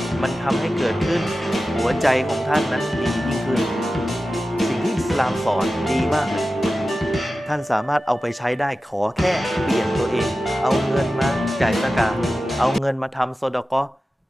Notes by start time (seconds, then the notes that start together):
Already playing: A#3 C4 D4 F4 A#4 D5
0.00 A#1 A#4
0.12 kick
0.24 C4, closed hi-hat
0.50 A1 F4, snare, closed hi-hat
0.76 G1 A#4, snare
0.88 floor tom
1.00 G1 G3 A3 D4 G4 A4 C5, kick, crash, tambourine
1.14 A1, snare
1.26 G1 G4, closed hi-hat, tambourine
1.40 snare
1.52 D5, snare, closed hi-hat, tambourine
1.65 E2
1.76 A4 F5, closed hi-hat
1.91 kick
2.01 G1 D4 E5, closed hi-hat, tambourine
2.29 G4, closed hi-hat
2.54 G1 D4, snare, closed hi-hat, tambourine
2.78 G4 D5, closed hi-hat, tambourine
2.93 kick
3.04 A#1 A#3 C4 F4 A#4 D5, kick, closed hi-hat, tambourine
3.19 D2
3.31 A#1 F4, closed hi-hat, tambourine
3.54 A#4 D5, snare, closed hi-hat, tambourine
3.70 G2
3.82 A#4, closed hi-hat, tambourine
3.95 kick
4.07 A#1 C4, closed hi-hat, tambourine
4.32 F4, closed hi-hat
4.58 G#1 C4, snare, closed hi-hat, tambourine
4.84 F4, closed hi-hat, tambourine
4.97 kick
5.09 G1 G3 A3 G4 A4 C5, kick, closed hi-hat, tambourine
5.23 A1, snare
5.34 G1 G4, closed hi-hat, tambourine
5.60 D5, snare, closed hi-hat, tambourine
5.73 E2
5.86 A4 F5, closed hi-hat
5.99 kick
6.11 G1 D4, closed hi-hat, tambourine
6.25 snare
6.36 G4 E5, closed hi-hat
6.62 G1 D4 E5, snare, closed hi-hat, tambourine
6.88 G4 D5, closed hi-hat, tambourine
7.01 kick
7.13 kick, crash
9.18 G1 G3 A3 D4 G4 A4, kick, crash
9.44 B4 D5, snare, closed hi-hat
9.57 G1, kick
9.69 A4 C5, snare, closed hi-hat, tambourine
9.83 G1, snare
9.95 G4, kick, closed hi-hat
10.08 G1
10.19 D5, kick, closed hi-hat
10.45 C2 A4 F5, closed hi-hat
10.70 E1 G4 E5, snare, closed hi-hat, tambourine
10.96 A1 D5, kick, closed hi-hat
11.21 A#1 A#3 C4 F4 A#4 D5, kick, closed hi-hat
11.47 D5, closed hi-hat
11.60 A#1, kick, snare
11.72 A#4 C5, snare, closed hi-hat, tambourine
11.85 A#1
11.97 F4, kick, closed hi-hat
12.11 A#1
12.23 A#4 D5, kick, closed hi-hat
12.49 D2 A#4, closed hi-hat
12.62 snare
12.74 G1 F4, closed hi-hat, tambourine